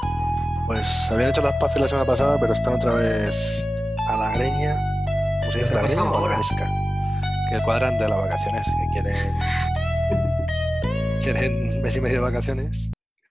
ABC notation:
X:1
M:6/8
L:1/8
Q:3/8=56
K:E
V:1 name="Electric slide guitar"
g2 f e2 c | e2 d c2 a | f2 e =d2 b | =g2 f e2 ^g- |
g2 f e2 d | c4 z2 |]
V:2 name="Fingered electric bass" clef=bass
E,,,6 | A,,,6 | =G,,,6 | =G,,,6 |
E,,,6 | A,,,6 |]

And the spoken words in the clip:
Pues habían hecho las paces la semana pasada, pero están otra vez a la greña. ¿Cómo se ¿Pero dice? ¿La greña o la gresca? Que cuadran de las vacaciones, que quieren, quieren mes y medio de vacaciones,